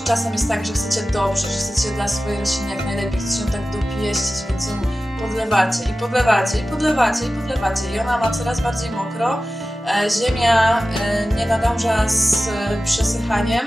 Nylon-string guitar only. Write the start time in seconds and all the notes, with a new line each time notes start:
Already playing: G2 D4 G4
0.40 D4
0.75 A#3
1.09 D4
1.44 A#3
1.78 C3
2.11 C3
2.46 E4
2.80 C4
3.13 E4
3.47 C4
3.81 E4
4.15 C4
4.50 D4
4.67 E4
5.17 D4
5.86 D4
6.19 A#3
6.54 D4
7.22 D4
7.56 C3
7.90 E4
8.24 D4
8.59 E4
8.93 D4
9.27 E4
9.61 D4
9.94 E4
10.28 F3
10.63 C4
10.96 E4
11.31 C4
11.64 E4
11.99 C4
12.33 A4
12.66 E4
13.35 A#3